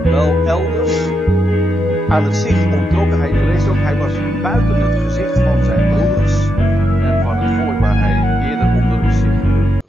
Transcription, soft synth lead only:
0.05 0.68 B4 loud
0.67 1.30 A#4 loud
1.29 1.71 G#4 medium
1.70 2.92 B4 medium
4.55 4.98 D5 medium
4.97 5.79 C#5 medium
5.78 6.61 D5 medium
6.60 7.23 E5 loud
7.22 7.82 F#5 loud
7.83 8.24 G#5 loud
8.23 9.45 F#5 loud

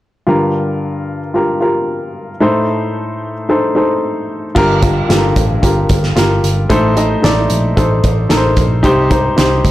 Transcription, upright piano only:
0.27 2.38 G2 medium
0.27 2.38 D3 soft
0.27 1.18 F4 medium
0.27 1.19 G4 medium
0.27 1.19 A#4 medium
1.34 1.57 F4 soft
1.34 1.58 G4 soft
1.34 1.58 A#4 medium
1.61 2.30 F4 medium
1.61 2.30 G4 soft
1.61 2.30 A#4 medium
2.40 4.52 A2 medium
2.40 4.52 A3 medium
2.40 3.33 D#4 medium
2.40 3.33 A4 medium
2.40 3.34 C5 medium
3.49 3.72 D#4 medium
3.49 3.72 A4 medium
3.49 3.73 C5 medium
3.75 4.44 D#4 medium
3.75 4.45 A4 medium
3.75 4.45 C5 medium
4.55 5.33 G2 medium
4.55 5.33 D3 medium
4.55 4.78 F4 medium
4.55 4.79 G4 medium
4.55 4.79 A#4 loud
4.82 5.05 F4 medium
4.82 5.06 G4 medium
4.82 5.06 A#4 medium
5.09 5.55 F4 medium
5.09 5.55 G4 medium
5.09 5.17 A4 medium
5.17 5.59 A#4 medium
5.62 6.09 F4 medium
5.62 6.09 G4 medium
5.62 6.10 A#4 medium
6.16 6.62 F4 medium
6.16 6.63 G4 medium
6.16 6.63 A#4 medium
6.69 7.47 A2 medium
6.69 7.47 A3 medium
6.69 6.93 D#4 medium
6.69 6.93 A4 medium
6.69 6.94 C5 loud
6.95 7.19 D#4 medium
6.95 7.20 A4 medium
6.95 7.20 D#5 medium
7.22 7.69 D#4 medium
7.22 7.69 A4 medium
7.22 7.70 D5 medium
7.76 8.23 D#4 medium
7.76 8.23 A4 medium
7.76 8.24 C5 medium
8.29 8.76 D#4 medium
8.29 8.76 A4 medium
8.29 8.38 A#4 medium
8.37 8.80 C5 medium
8.83 9.61 C3 medium
8.83 9.61 G3 medium
8.83 9.07 D#4 loud
8.83 9.07 G4 medium
8.83 9.07 C5 loud
9.10 9.34 D#4 medium
9.10 9.34 G4 medium
9.10 9.35 C5 medium
9.37 9.70 D#4 medium
9.37 9.70 G4 medium
9.37 9.70 C5 medium

